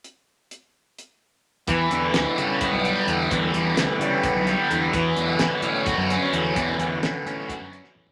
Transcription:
<<
  \new Staff \with { instrumentName = "Transistor combo organ" } { \time 7/8 \key e \dorian \tempo 4 = 129 << { r2. r8 | <b b'>2.~ <b b'>8~ | <b b'>2.~ <b b'>8~ | <b b'>2.~ <b b'>8~ |
<b b'>2.~ <b b'>8 | } \\ { r2. r8 | <e' g' d''>2.~ <e' g' d''>8~ | <e' g' d''>2.~ <e' g' d''>8 | <cis' fis'>2.~ <cis' fis'>8~ |
<cis' fis'>2.~ <cis' fis'>8 | } >> }
  \new Staff \with { instrumentName = "Distorted electric guitar" } { \clef bass \time 7/8 \key e \dorian r2. r8 | e8 d8 d8 g8 b8 g8 d8 | e8 d8 d8 g8 b8 g8 d8 | e8 d8 d8 cis'8 fis'8 cis'8 d8 |
e8 d8 d8 cis'8 fis'8 cis'8 d8 | }
  \new Staff \with { instrumentName = "Picked electric bass" } { \clef bass \time 7/8 \key e \dorian r2. r8 | e,8 e,8 d,16 r16 cis8. b,,8 r16 e,8 | e,8 e,8 d,16 r16 cis8. b,,8 r16 e,8 | e,8 e,8 a,,16 r16 a,8. fis,8 r16 e,8 |
e,8 e,8 a,,16 r16 a,8. fis,8 r16 e,8 | }
  \new DrumStaff \with { instrumentName = "Drums" } \drummode { \time 7/8 hh4 hh4 hh4. | <hh bd>8 hh8 <hh sn>8 hh8 <hh bd>8 hh8 hh8 | <hh bd>8 hh8 <hh sn>8 hh8 <hh bd>8 <hh sn>8 hh8 | <hh bd>8 hh8 <hh sn>8 hh8 <hh bd>8 <hh sn>8 hh8 |
<hh bd>8 hh8 <hh sn>8 hh8 <hh bd>8 <hh sn>16 sn16 toml16 tomfh16 | }
>>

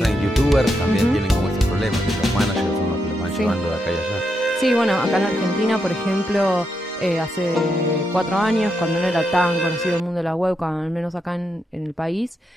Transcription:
<<
  \new Staff \with { instrumentName = "String machine" } { \time 4/4 \key g \mixolydian \tempo 4 = 96 << { <e'' d'''>2 <f'' b''>2 | \key c \minor <ees'' c'''>1~ | <ees'' c'''>1 | <f'' d'''>1 | } \\ { a'2 g'2 | bes'1~ | bes'1~ | bes'1 | } >> }
  \new Staff \with { instrumentName = "Alto saxophone" } { \time 4/4 \key g \mixolydian a'2. r4 | \key c \minor r4. c''2~ c''8 | bes'8 g'8 g'4. r4. | r4. c''2~ c''8 | }
  \new Staff \with { instrumentName = "FM electric piano" } { \time 4/4 \key g \mixolydian <a b d' e'>2 <g b d' f'>2 | \key c \minor <g bes c' ees' g'>1 | <g bes c' ees' g'>1 | <f bes d' f' bes'>1 | }
  \new Staff \with { instrumentName = "Picked electric bass" } { \clef bass \time 4/4 \key g \mixolydian e,,8 e,,8 e,,8 e,,8 g,,8 g,,8 g,,8 b,,8 | \key c \minor r1 | r1 | r1 | }
  \new DrumStaff \with { instrumentName = "Drums" } \drummode { \time 4/4 <hh bd>8 <hh bd>16 bd16 <hh sn>8 hh8 <hh bd>8 <hh bd>8 sn16 sn16 sn16 sn16 | r4 r4 r4 r4 | r4 r4 r4 r4 | r4 r4 r4 r4 | }
>>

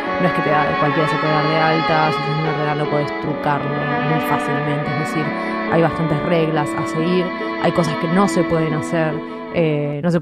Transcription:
<<
  \new Staff \with { instrumentName = "Violin" } { \time 4/4 \key a \major \tempo 4 = 74 fis'4 a'8 gis'4. fis'8 e'8 | d'2 fis'8 e'8 d'4 | e'2.~ e'8 r8 | }
  \new Staff \with { instrumentName = "Cello" } { \time 4/4 \key a \major cis'2 b8 a8 r4 | b2 a4. gis8 | a2.~ a8 r8 | }
  \new Staff \with { instrumentName = "Felt piano" } { \time 4/4 \key a \major fis,8 gis8 a'8 gis8 cis8 gis'8 a'8 gis8 | fis,8 a8 a'8 a8 fis,8 fis8 a'8 fis8 | a,8 b8 a'8 b8 e8 b8 a'8 b8 | }
>>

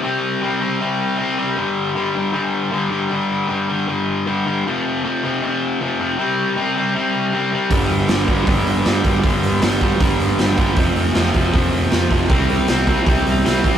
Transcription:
<<
  \new Staff \with { instrumentName = "Distorted electric guitar" } { \clef bass \time 4/4 \key g \major \tempo 4 = 156 r1 | r1 | r1 | r1 |
r1 | <g, d g b d' g'>4 <g, d g b d' g'>8 <g, d g b d' g'>8 <g, d g b d' g'>4 <g, d g b d' g'>8 <g, d g b d' g'>8 | <g, d g b d' g'>4 <g, d g b d' g'>8 <g, d g b d' g'>8 <g, d g b d' g'>4 <g, d g b d' g'>8 <g, d g b d' g'>8 | <f, c f a c' f'>4 <f, c f a c' f'>8 <f, c f a c' f'>8 <f, c f a c' f'>4 <f, c f a c' f'>8 <f, c f a c' f'>8 |
<c g c' e'>4 <c g c' e'>8 <c g c' e'>8 <c g c' e'>4 <c g c' e'>8 <c g c' e'>8 | }
  \new Staff \with { instrumentName = "Distorted electric guitar" } { \clef bass \time 4/4 \key g \major <c g c'>4 <c g c'>8 <c g c'>8 <c g c'>4 <c g c'>8 <c g c'>8 | <g, d g>4 <g, d g>8 <g, d g>8 <g, d g>4 <g, d g>8 <g, d g>8 | <g, d g>4 <g, d g>8 <g, d g>8 <g, d g>4 <g, d g>8 <g, d g>8 | <f, c f>4 <f, c f>8 <f, c f>8 <f, c f>4 <f, c f>8 <f, c f>8 |
<c g c'>4 <c g c'>8 <c g c'>8 <c g c'>4 <c g c'>8 <c g c'>8 | <g, d g>4 <g, d g>8 <g, d g>8 <g, d g>4 <g, d g>8 <g, d g>8 | <g, d g>4 <g, d g>8 <g, d g>8 <g, d g>4 <g, d g>8 <g, d g>8 | <f, c f>4 <f, c f>8 <f, c f>8 <f, c f>4 <f, c f>8 <f, c f>8 |
<c g c'>4 <c g c'>8 <c g c'>8 <c g c'>4 <c g c'>8 <c g c'>8 | }
  \new Staff \with { instrumentName = "Picked electric bass" } { \clef bass \time 4/4 \key g \major r1 | r1 | r1 | r1 |
r1 | g,,8 g,,8 g,,8 g,,8 g,,8 g,,8 g,8 g,,8 | g,,8 g,,8 g,,4 g,,8 g,,8 g,,8 g,8 | f,,8 f,,8 f,,8 f,,8 f,,8 f,,8 f,8 f,,8 |
c,8 c,8 c,4 c,8 c,8 c,8 a,,8 | }
  \new DrumStaff \with { instrumentName = "Drums" } \drummode { \time 4/4 r4 r4 r4 r4 | r4 r4 r4 r4 | r4 r4 r4 r4 | r4 r4 r4 r4 |
r4 r4 r4 r4 | <hho bd>8 hho8 <hho sn>8 <hho bd>8 <hho bd>8 hho8 <hho sn>8 <hho bd>8 | <hho bd>8 hho8 <hho sn>8 <hho bd>8 <hho bd>8 hho8 <hho sn>8 <hho bd>8 | <hho bd>8 hho8 <hho sn>8 <hho bd>8 <hho bd>8 hho8 <hho sn>8 <hho bd>8 |
<hho bd>8 hho8 <hho sn>8 <hho bd>8 <hho bd>8 hho8 <hho sn>8 <hho bd>8 | }
>>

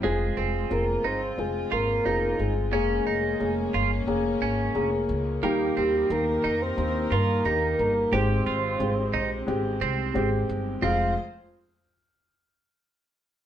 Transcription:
<<
  \new Staff \with { instrumentName = "Soft synth lead" } { \time 4/4 \key f \minor \tempo 4 = 89 aes'8 aes'8 bes'8 c''8 aes'8 bes'4 aes'8 | aes'2. r4 | g'8 g'8 bes'8. c''16 c''8 bes'4 bes'8 | c''2. r4 |
f''8 r2. r8 | }
  \new Staff \with { instrumentName = "Clean electric guitar" } { \time 4/4 \key f \minor aes8 c'8. r16 ees'16 r8. f'8 ees'8. r16 | des'8 ees'8. r16 f'16 r8. des'8. r8. | bes8 c'8. r16 ees'16 r8. f'8 ees'8. r16 | g'8 f'8. r16 ees'16 r8. c'8. r8. |
c'8 r2. r8 | }
  \new Staff \with { instrumentName = "String section" } { \time 4/4 \key f \minor << { <c' f'>1 | <bes des'>1 | <ees g' bes'>1 | c'1 |
<f f' aes' c''>8 r2. r8 | } \\ { aes1~ | aes1 | ees'1 | aes1 |
r1 | } >> }
  \new Staff \with { instrumentName = "Upright piano" } { \time 4/4 \key f \minor <c' f' aes'>4 <c' f' aes'>4 <c' f' aes'>4 <c' f' aes'>4 | <bes des' aes'>4 <bes des' aes'>4 <bes des' aes'>4 <bes des' aes'>4 | <bes ees' g'>4 <bes ees' g'>4 <bes ees' g'>4 <bes ees' g'>4 | <aes c' g'>4 <aes c' g'>4 <aes c' g'>4 <aes c' g'>4 |
<aes c' f'>8 r2. r8 | }
  \new Staff \with { instrumentName = "Upright piano" } { \clef bass \time 4/4 \key f \minor r1 | r1 | ees4. r2 r8 | aes,4. r2 r8 |
f,8 r2. r8 | }
  \new Staff \with { instrumentName = "Upright bass" } { \clef bass \time 4/4 \key f \minor f,,8 f,,8 f,,8 g,,8 f,,8 aes,,8 f,,8 g,,8 | f,,8 f,,8 f,,8 g,,8 f,,8 aes,,8 f,,8 des,8 | ees,8 ees,8 ees,8 f,8 ees,8 g,8 ees,8 g,,8 | aes,,8 aes,,8 aes,,8 bes,,8 aes,,8 c,8 aes,,8 g,,8 |
f,,8 r2. r8 | }
>>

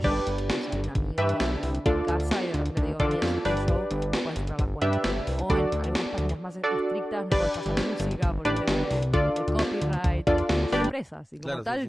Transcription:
<<
  \new Staff \with { instrumentName = "Analog polysynth" } { \time 4/4 \key g \major \tempo 4 = 132 <d' g' b' d''>4. r4 <d' g' b' e''>4~ <d' g' b' e''>16 r16 | <d' f' a' d''>4. r4 <d' f' a' d''>4 <d' g' b' d''>8~ | <d' g' b' d''>4 r4. <d' g' b' e''>4~ <d' g' b' e''>16 r16 | <d' fis' a' d''>4. r4 <d' fis' a' d''>4~ <d' fis' a' d''>16 r16 |
<d' g' b' d''>4. r4 <d' g' b' d''>4~ <d' g' b' d''>16 r16 | <d' f' a' d''>4. r4 <d' f' a' d''>4 <d' g' b' d''>8 | }
  \new Staff \with { instrumentName = "Analog synth bass" } { \clef bass \time 4/4 \key g \major g,,8 g,,8. r16 g,,8 g,,8 g,8 b,,8 c,8 | d,8 d,8. r16 d,8 d,8 d8 f,8 g,,8~ | g,,8 g,,8. r16 g,,8 g,,8 g,8 g,,8 c,8 | d,8 d,8. r16 d,8 r2 |
g,,8 r16 g,,8 r16 g,,8 g,,8 a,,8 g,,8 c,8 | d,8 r16 d,8 r16 d,8 d,8 e,8 d,8 g,,8 | }
  \new DrumStaff \with { instrumentName = "Drums" } \drummode { \time 4/4 <cymc bd>8 hh16 hh16 <hh sn>8 hh16 hh16 <hh bd>8 hh16 hh16 <hh sn>8 hho16 hh16 | <hh bd>8 hh16 hh16 <hh sn>8 hh16 hh16 <hh bd>8 <hh bd>16 hh16 <hh sn>8 hho16 hh16 | <hh bd>8 hh16 hh16 <hh sn>8 hh16 hh16 <hh bd>8 hh16 hh16 <hh sn>8 hho16 hh16 | <hh bd>8 hh16 hh16 <hh sn>8 hh16 hh16 r4 r4 |
<cymc hh bd>8 hh16 hh16 <hh sn>8 hh16 hh16 <hh bd>8 hh16 hh16 <hh sn>8 hho16 hh16 | <hh bd>8 hh16 hh16 <hh sn>8 hh16 hh16 <hh bd>8 <hh bd>16 hh16 <hh sn>8 hho16 hh16 | }
>>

